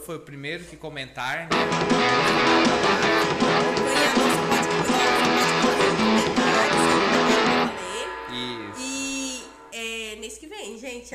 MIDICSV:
0, 0, Header, 1, 5, 480
1, 0, Start_track
1, 0, Key_signature, 4, "major"
1, 0, Tempo, 372671
1, 1953, Time_signature, 4, 2, 24, 8
1, 7232, Tempo, 366524
1, 12617, End_track
2, 0, Start_track
2, 0, Title_t, "Transistor combo organ"
2, 0, Program_c, 0, 18
2, 1936, Note_on_c, 0, 68, 79
2, 1945, Note_on_c, 0, 64, 81
2, 1967, Note_on_c, 0, 71, 95
2, 2370, Note_off_c, 0, 68, 0
2, 2375, Note_off_c, 0, 64, 0
2, 2385, Note_off_c, 0, 71, 0
2, 2392, Note_on_c, 0, 64, 86
2, 2400, Note_on_c, 0, 68, 82
2, 2402, Note_on_c, 0, 71, 100
2, 2838, Note_off_c, 0, 64, 0
2, 2842, Note_off_c, 0, 68, 0
2, 2844, Note_off_c, 0, 71, 0
2, 2896, Note_on_c, 0, 68, 74
2, 2909, Note_on_c, 0, 71, 97
2, 2913, Note_on_c, 0, 64, 83
2, 3331, Note_off_c, 0, 68, 0
2, 3338, Note_off_c, 0, 71, 0
2, 3339, Note_off_c, 0, 64, 0
2, 3380, Note_on_c, 0, 71, 92
2, 3388, Note_on_c, 0, 68, 77
2, 3389, Note_on_c, 0, 64, 81
2, 3813, Note_off_c, 0, 64, 0
2, 3814, Note_off_c, 0, 71, 0
2, 3818, Note_off_c, 0, 68, 0
2, 3828, Note_on_c, 0, 64, 89
2, 3837, Note_on_c, 0, 71, 98
2, 3838, Note_on_c, 0, 68, 82
2, 4278, Note_off_c, 0, 64, 0
2, 4283, Note_off_c, 0, 68, 0
2, 4283, Note_off_c, 0, 71, 0
2, 4348, Note_on_c, 0, 64, 88
2, 4366, Note_on_c, 0, 68, 74
2, 4383, Note_on_c, 0, 71, 94
2, 4773, Note_off_c, 0, 68, 0
2, 4778, Note_off_c, 0, 64, 0
2, 4788, Note_off_c, 0, 71, 0
2, 4788, Note_on_c, 0, 68, 79
2, 4802, Note_on_c, 0, 64, 94
2, 4803, Note_on_c, 0, 71, 90
2, 5239, Note_off_c, 0, 68, 0
2, 5245, Note_off_c, 0, 64, 0
2, 5246, Note_off_c, 0, 71, 0
2, 5320, Note_on_c, 0, 71, 96
2, 5325, Note_on_c, 0, 64, 85
2, 5339, Note_on_c, 0, 68, 76
2, 5737, Note_off_c, 0, 68, 0
2, 5744, Note_off_c, 0, 71, 0
2, 5747, Note_off_c, 0, 64, 0
2, 5753, Note_on_c, 0, 68, 79
2, 5766, Note_on_c, 0, 71, 102
2, 5768, Note_on_c, 0, 64, 94
2, 6200, Note_off_c, 0, 68, 0
2, 6206, Note_off_c, 0, 71, 0
2, 6207, Note_off_c, 0, 64, 0
2, 6266, Note_on_c, 0, 68, 78
2, 6271, Note_on_c, 0, 71, 94
2, 6277, Note_on_c, 0, 64, 85
2, 6695, Note_off_c, 0, 68, 0
2, 6697, Note_off_c, 0, 71, 0
2, 6700, Note_off_c, 0, 64, 0
2, 6765, Note_on_c, 0, 64, 82
2, 6786, Note_on_c, 0, 71, 97
2, 6794, Note_on_c, 0, 68, 80
2, 7182, Note_off_c, 0, 64, 0
2, 7193, Note_off_c, 0, 71, 0
2, 7197, Note_off_c, 0, 68, 0
2, 7262, Note_on_c, 0, 68, 76
2, 7267, Note_on_c, 0, 64, 86
2, 7277, Note_on_c, 0, 71, 97
2, 7675, Note_off_c, 0, 68, 0
2, 7678, Note_off_c, 0, 64, 0
2, 7683, Note_off_c, 0, 71, 0
2, 7734, Note_on_c, 0, 71, 97
2, 7758, Note_on_c, 0, 64, 85
2, 7767, Note_on_c, 0, 68, 82
2, 8152, Note_off_c, 0, 71, 0
2, 8164, Note_off_c, 0, 64, 0
2, 8169, Note_off_c, 0, 68, 0
2, 8220, Note_on_c, 0, 64, 86
2, 8223, Note_on_c, 0, 68, 76
2, 8231, Note_on_c, 0, 73, 90
2, 8635, Note_off_c, 0, 64, 0
2, 8637, Note_off_c, 0, 68, 0
2, 8641, Note_off_c, 0, 73, 0
2, 8680, Note_on_c, 0, 68, 82
2, 8687, Note_on_c, 0, 64, 82
2, 8696, Note_on_c, 0, 71, 96
2, 9106, Note_off_c, 0, 68, 0
2, 9109, Note_off_c, 0, 64, 0
2, 9114, Note_off_c, 0, 71, 0
2, 9179, Note_on_c, 0, 64, 84
2, 9182, Note_on_c, 0, 71, 92
2, 9191, Note_on_c, 0, 68, 74
2, 9594, Note_off_c, 0, 64, 0
2, 9596, Note_off_c, 0, 71, 0
2, 9601, Note_off_c, 0, 68, 0
2, 9652, Note_on_c, 0, 64, 82
2, 9652, Note_on_c, 0, 68, 80
2, 9652, Note_on_c, 0, 71, 90
2, 9869, Note_off_c, 0, 64, 0
2, 9869, Note_off_c, 0, 68, 0
2, 9869, Note_off_c, 0, 71, 0
2, 12617, End_track
3, 0, Start_track
3, 0, Title_t, "Distorted electric guitar"
3, 0, Program_c, 1, 30
3, 1945, Note_on_c, 1, 40, 96
3, 1958, Note_on_c, 1, 52, 107
3, 2056, Note_off_c, 1, 40, 0
3, 2068, Note_off_c, 1, 52, 0
3, 2072, Note_on_c, 1, 40, 77
3, 2192, Note_off_c, 1, 40, 0
3, 2205, Note_on_c, 1, 40, 74
3, 2391, Note_off_c, 1, 40, 0
3, 2441, Note_on_c, 1, 40, 82
3, 2552, Note_on_c, 1, 47, 95
3, 2557, Note_off_c, 1, 40, 0
3, 2570, Note_on_c, 1, 59, 97
3, 2785, Note_off_c, 1, 47, 0
3, 2794, Note_off_c, 1, 59, 0
3, 2808, Note_on_c, 1, 40, 88
3, 2822, Note_on_c, 1, 52, 103
3, 3034, Note_off_c, 1, 40, 0
3, 3041, Note_off_c, 1, 52, 0
3, 3048, Note_on_c, 1, 47, 84
3, 3059, Note_on_c, 1, 59, 109
3, 3154, Note_off_c, 1, 47, 0
3, 3155, Note_on_c, 1, 40, 94
3, 3159, Note_off_c, 1, 59, 0
3, 3167, Note_on_c, 1, 52, 109
3, 3388, Note_off_c, 1, 40, 0
3, 3394, Note_off_c, 1, 52, 0
3, 3405, Note_on_c, 1, 40, 70
3, 3592, Note_off_c, 1, 40, 0
3, 3644, Note_on_c, 1, 43, 87
3, 3656, Note_on_c, 1, 55, 100
3, 3753, Note_off_c, 1, 43, 0
3, 3759, Note_off_c, 1, 55, 0
3, 3775, Note_on_c, 1, 40, 71
3, 3885, Note_off_c, 1, 40, 0
3, 3890, Note_on_c, 1, 45, 91
3, 3900, Note_on_c, 1, 57, 117
3, 4116, Note_off_c, 1, 45, 0
3, 4121, Note_off_c, 1, 57, 0
3, 4133, Note_on_c, 1, 40, 73
3, 4317, Note_off_c, 1, 40, 0
3, 4477, Note_on_c, 1, 40, 99
3, 4499, Note_on_c, 1, 52, 104
3, 4590, Note_off_c, 1, 40, 0
3, 4601, Note_off_c, 1, 52, 0
3, 4613, Note_on_c, 1, 40, 72
3, 4798, Note_off_c, 1, 40, 0
3, 5086, Note_on_c, 1, 50, 85
3, 5102, Note_on_c, 1, 62, 106
3, 5195, Note_off_c, 1, 50, 0
3, 5203, Note_off_c, 1, 62, 0
3, 5211, Note_on_c, 1, 40, 65
3, 5397, Note_off_c, 1, 40, 0
3, 5458, Note_on_c, 1, 40, 92
3, 5473, Note_on_c, 1, 52, 97
3, 5561, Note_off_c, 1, 40, 0
3, 5568, Note_off_c, 1, 52, 0
3, 5579, Note_on_c, 1, 40, 77
3, 5685, Note_off_c, 1, 40, 0
3, 5701, Note_on_c, 1, 40, 75
3, 5796, Note_off_c, 1, 40, 0
3, 5812, Note_on_c, 1, 40, 104
3, 5819, Note_on_c, 1, 52, 101
3, 5917, Note_off_c, 1, 40, 0
3, 5921, Note_off_c, 1, 52, 0
3, 5936, Note_on_c, 1, 40, 82
3, 6047, Note_off_c, 1, 40, 0
3, 6067, Note_on_c, 1, 40, 78
3, 6243, Note_off_c, 1, 40, 0
3, 6306, Note_on_c, 1, 40, 85
3, 6407, Note_on_c, 1, 47, 95
3, 6411, Note_off_c, 1, 40, 0
3, 6420, Note_on_c, 1, 59, 106
3, 6633, Note_off_c, 1, 47, 0
3, 6640, Note_off_c, 1, 59, 0
3, 6645, Note_on_c, 1, 40, 91
3, 6654, Note_on_c, 1, 52, 105
3, 6871, Note_off_c, 1, 40, 0
3, 6876, Note_off_c, 1, 52, 0
3, 6876, Note_on_c, 1, 47, 111
3, 6888, Note_on_c, 1, 59, 107
3, 6987, Note_off_c, 1, 47, 0
3, 6988, Note_on_c, 1, 40, 88
3, 6993, Note_off_c, 1, 59, 0
3, 7003, Note_on_c, 1, 52, 109
3, 7221, Note_off_c, 1, 40, 0
3, 7229, Note_off_c, 1, 52, 0
3, 7235, Note_on_c, 1, 40, 80
3, 7427, Note_off_c, 1, 40, 0
3, 7454, Note_on_c, 1, 43, 97
3, 7472, Note_on_c, 1, 55, 102
3, 7577, Note_off_c, 1, 43, 0
3, 7586, Note_off_c, 1, 55, 0
3, 7586, Note_on_c, 1, 40, 79
3, 7711, Note_off_c, 1, 40, 0
3, 7713, Note_on_c, 1, 45, 98
3, 7737, Note_on_c, 1, 57, 120
3, 7948, Note_off_c, 1, 45, 0
3, 7960, Note_off_c, 1, 57, 0
3, 7969, Note_on_c, 1, 40, 85
3, 8155, Note_off_c, 1, 40, 0
3, 8317, Note_on_c, 1, 40, 99
3, 8344, Note_on_c, 1, 52, 111
3, 8426, Note_on_c, 1, 45, 90
3, 8431, Note_off_c, 1, 40, 0
3, 8439, Note_on_c, 1, 57, 85
3, 8444, Note_off_c, 1, 52, 0
3, 8545, Note_off_c, 1, 45, 0
3, 8552, Note_off_c, 1, 57, 0
3, 8557, Note_on_c, 1, 50, 88
3, 8578, Note_on_c, 1, 62, 110
3, 8648, Note_on_c, 1, 40, 91
3, 8661, Note_on_c, 1, 52, 94
3, 8671, Note_off_c, 1, 50, 0
3, 8681, Note_off_c, 1, 62, 0
3, 9017, Note_off_c, 1, 40, 0
3, 9023, Note_off_c, 1, 52, 0
3, 9030, Note_on_c, 1, 43, 73
3, 9040, Note_on_c, 1, 55, 98
3, 9131, Note_off_c, 1, 43, 0
3, 9136, Note_on_c, 1, 40, 88
3, 9145, Note_off_c, 1, 55, 0
3, 9151, Note_on_c, 1, 52, 96
3, 9380, Note_off_c, 1, 40, 0
3, 9388, Note_off_c, 1, 52, 0
3, 9403, Note_on_c, 1, 45, 86
3, 9417, Note_on_c, 1, 57, 110
3, 9634, Note_off_c, 1, 45, 0
3, 9640, Note_on_c, 1, 40, 90
3, 9641, Note_off_c, 1, 57, 0
3, 9643, Note_on_c, 1, 47, 101
3, 9666, Note_on_c, 1, 52, 123
3, 9831, Note_off_c, 1, 40, 0
3, 9833, Note_off_c, 1, 47, 0
3, 9845, Note_off_c, 1, 52, 0
3, 12617, End_track
4, 0, Start_track
4, 0, Title_t, "Muted distorted electric guitar strokes"
4, 4368, Note_on_c, 9, 29, 61
4, 4497, Note_off_c, 9, 29, 0
4, 8225, Note_on_c, 9, 29, 69
4, 8356, Note_off_c, 9, 29, 0
4, 12617, End_track
5, 0, Start_track
5, 0, Title_t, "Drums"
5, 1956, Note_on_c, 9, 51, 106
5, 1966, Note_on_c, 9, 36, 118
5, 2085, Note_off_c, 9, 51, 0
5, 2095, Note_off_c, 9, 36, 0
5, 2214, Note_on_c, 9, 51, 74
5, 2333, Note_on_c, 9, 36, 94
5, 2343, Note_off_c, 9, 51, 0
5, 2441, Note_on_c, 9, 51, 103
5, 2456, Note_on_c, 9, 38, 113
5, 2462, Note_off_c, 9, 36, 0
5, 2569, Note_off_c, 9, 51, 0
5, 2585, Note_off_c, 9, 38, 0
5, 2687, Note_on_c, 9, 51, 73
5, 2815, Note_off_c, 9, 51, 0
5, 2933, Note_on_c, 9, 36, 119
5, 2933, Note_on_c, 9, 51, 116
5, 3062, Note_off_c, 9, 36, 0
5, 3062, Note_off_c, 9, 51, 0
5, 3176, Note_on_c, 9, 51, 78
5, 3305, Note_off_c, 9, 51, 0
5, 3407, Note_on_c, 9, 51, 119
5, 3422, Note_on_c, 9, 38, 117
5, 3535, Note_off_c, 9, 51, 0
5, 3551, Note_off_c, 9, 38, 0
5, 3647, Note_on_c, 9, 51, 86
5, 3651, Note_on_c, 9, 36, 92
5, 3776, Note_off_c, 9, 51, 0
5, 3780, Note_off_c, 9, 36, 0
5, 3896, Note_on_c, 9, 51, 108
5, 3897, Note_on_c, 9, 36, 115
5, 4025, Note_off_c, 9, 36, 0
5, 4025, Note_off_c, 9, 51, 0
5, 4139, Note_on_c, 9, 51, 74
5, 4256, Note_on_c, 9, 36, 93
5, 4268, Note_off_c, 9, 51, 0
5, 4380, Note_on_c, 9, 51, 100
5, 4385, Note_off_c, 9, 36, 0
5, 4396, Note_on_c, 9, 38, 116
5, 4509, Note_off_c, 9, 51, 0
5, 4524, Note_off_c, 9, 38, 0
5, 4637, Note_on_c, 9, 51, 76
5, 4766, Note_off_c, 9, 51, 0
5, 4856, Note_on_c, 9, 36, 119
5, 4860, Note_on_c, 9, 51, 98
5, 4985, Note_off_c, 9, 36, 0
5, 4989, Note_off_c, 9, 51, 0
5, 5105, Note_on_c, 9, 51, 76
5, 5234, Note_off_c, 9, 51, 0
5, 5346, Note_on_c, 9, 51, 92
5, 5361, Note_on_c, 9, 38, 124
5, 5474, Note_off_c, 9, 51, 0
5, 5490, Note_off_c, 9, 38, 0
5, 5575, Note_on_c, 9, 36, 100
5, 5584, Note_on_c, 9, 51, 78
5, 5703, Note_off_c, 9, 36, 0
5, 5713, Note_off_c, 9, 51, 0
5, 5816, Note_on_c, 9, 36, 120
5, 5823, Note_on_c, 9, 51, 108
5, 5945, Note_off_c, 9, 36, 0
5, 5952, Note_off_c, 9, 51, 0
5, 6058, Note_on_c, 9, 51, 72
5, 6171, Note_on_c, 9, 36, 92
5, 6187, Note_off_c, 9, 51, 0
5, 6281, Note_on_c, 9, 51, 101
5, 6297, Note_on_c, 9, 38, 110
5, 6299, Note_off_c, 9, 36, 0
5, 6410, Note_off_c, 9, 51, 0
5, 6426, Note_off_c, 9, 38, 0
5, 6524, Note_on_c, 9, 51, 83
5, 6652, Note_off_c, 9, 51, 0
5, 6756, Note_on_c, 9, 51, 108
5, 6762, Note_on_c, 9, 36, 117
5, 6884, Note_off_c, 9, 51, 0
5, 6891, Note_off_c, 9, 36, 0
5, 6998, Note_on_c, 9, 51, 79
5, 7127, Note_off_c, 9, 51, 0
5, 7239, Note_on_c, 9, 51, 102
5, 7255, Note_on_c, 9, 38, 119
5, 7370, Note_off_c, 9, 51, 0
5, 7386, Note_off_c, 9, 38, 0
5, 7481, Note_on_c, 9, 51, 87
5, 7485, Note_on_c, 9, 36, 91
5, 7612, Note_off_c, 9, 51, 0
5, 7616, Note_off_c, 9, 36, 0
5, 7726, Note_on_c, 9, 51, 100
5, 7728, Note_on_c, 9, 36, 114
5, 7857, Note_off_c, 9, 51, 0
5, 7859, Note_off_c, 9, 36, 0
5, 7970, Note_on_c, 9, 51, 75
5, 8086, Note_on_c, 9, 36, 91
5, 8101, Note_off_c, 9, 51, 0
5, 8209, Note_on_c, 9, 51, 105
5, 8217, Note_off_c, 9, 36, 0
5, 8225, Note_on_c, 9, 38, 114
5, 8340, Note_off_c, 9, 51, 0
5, 8356, Note_off_c, 9, 38, 0
5, 8447, Note_on_c, 9, 51, 81
5, 8577, Note_off_c, 9, 51, 0
5, 8687, Note_on_c, 9, 51, 106
5, 8692, Note_on_c, 9, 36, 116
5, 8818, Note_off_c, 9, 51, 0
5, 8823, Note_off_c, 9, 36, 0
5, 8934, Note_on_c, 9, 36, 86
5, 8939, Note_on_c, 9, 51, 74
5, 9065, Note_off_c, 9, 36, 0
5, 9070, Note_off_c, 9, 51, 0
5, 9191, Note_on_c, 9, 38, 66
5, 9322, Note_off_c, 9, 38, 0
5, 9423, Note_on_c, 9, 38, 105
5, 9554, Note_off_c, 9, 38, 0
5, 9654, Note_on_c, 9, 43, 106
5, 9655, Note_on_c, 9, 36, 103
5, 9785, Note_off_c, 9, 43, 0
5, 9786, Note_off_c, 9, 36, 0
5, 12617, End_track
0, 0, End_of_file